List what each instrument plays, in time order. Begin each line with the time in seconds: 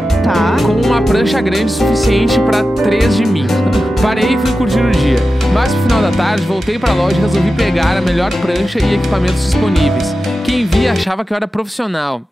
Already playing: grand piano E3 A3 C4 D4 C5 D5 E5 F5, nylon-string guitar E3 A3 D4
0.02 grand piano E5
0.10 upright bass F2, nylon-string guitar F2, grand piano E3 A3 C4 D4 D5, kick, closed hi-hat
0.26 grand piano C5
0.34 upright bass F2, nylon-string guitar F3 G#3 D4, grand piano A4, closed hi-hat
0.50 grand piano G4
0.58 upright bass A#1, grand piano D3 G#3 C4 G#4, cross-stick, closed hi-hat
0.74 grand piano C4
0.82 nylon-string guitar A#3 C4 G4, grand piano F4, kick, closed hi-hat
0.98 grand piano G#4
1.07 nylon-string guitar D#3, grand piano F3 G3 C4 G4, kick, closed hi-hat
1.23 grand piano D#4
1.31 closed hi-hat
1.55 cross-stick, closed hi-hat
1.59 grand piano D4 D5
1.79 upright bass A#1, nylon-string guitar A#3 C4 G4, grand piano C4 D#4 G4 C5, kick, closed hi-hat
2.03 upright bass A#1, nylon-string guitar A#2, grand piano A#3 D#4 G4 A#4, kick, cross-stick, closed hi-hat
2.27 upright bass A#1, nylon-string guitar A#3 C4 G4, grand piano C4 D#4 G4 C5, closed hi-hat
2.52 closed hi-hat
2.76 grand piano D4 G4 B4 D5, kick, closed hi-hat
3.00 upright bass G2, nylon-string guitar G2 F#3 B3 D4, grand piano F#3 A3 B3, kick, cross-stick, closed hi-hat
3.25 closed hi-hat
3.49 nylon-string guitar F#3 B3 D4, grand piano C4 C5, closed hi-hat
3.73 upright bass D2, grand piano B3 F#4 G4 B4, kick, cross-stick, closed hi-hat
3.97 upright bass D2, nylon-string guitar D3, grand piano F#3 A3 B3 A4, kick, closed hi-hat
4.21 upright bass D2, nylon-string guitar F#3 B3 D4, grand piano B3 D4 F#4 B4, closed hi-hat
4.45 upright bass A1, cross-stick, closed hi-hat
4.69 upright bass B1, grand piano C4 E4 G4 C5, kick, closed hi-hat
4.93 upright bass C2, nylon-string guitar C3 E3 B3 D4, kick, ride
5.17 ride
5.41 nylon-string guitar E3 B3 D4, cross-stick, ride
5.65 upright bass G2, grand piano E3 D4 B4, kick, ride
5.89 upright bass G2, nylon-string guitar G2 E3 B3 D4, grand piano C5, kick, cross-stick, ride
6.13 upright bass G2, ride
6.37 ride
6.62 kick, ride
6.86 upright bass D2, nylon-string guitar D3 F3 C4 E4, kick, cross-stick, ride
7.10 grand piano F3 C4 E4, ride
7.34 nylon-string guitar F3 C4 E4, ride
7.59 upright bass A1, nylon-string guitar F3 C4 E4, kick, cross-stick, ride
7.83 upright bass A1, nylon-string guitar A2, kick, ride
8.07 upright bass A1, ride
8.31 nylon-string guitar F3 C4 E4, cross-stick, ride
8.55 kick, ride
8.80 upright bass C2, nylon-string guitar C3 E3 B3 D4, kick, ride
9.04 ride
9.28 cross-stick, ride
9.52 upright bass G2, nylon-string guitar E3 B3 D4, grand piano E3 B3 D4 D5, kick, ride
9.75 upright bass G2, nylon-string guitar G2, grand piano D#5, kick, cross-stick, ride
9.79 grand piano E5
10.00 upright bass G2, ride
10.24 nylon-string guitar E3 B3 D4, ride
10.48 kick, ride
10.72 upright bass F2, nylon-string guitar F3 A3 E4 G4, kick, cross-stick, ride
10.96 ride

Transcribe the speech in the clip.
Tá. com uma prancha grande suficiente pra três de mim. Parei e fui curtir o dia. Mas pro final da tarde, voltei pra loja e resolvi pegar a melhor prancha e equipamentos disponíveis. Quem via achava que eu era profissional.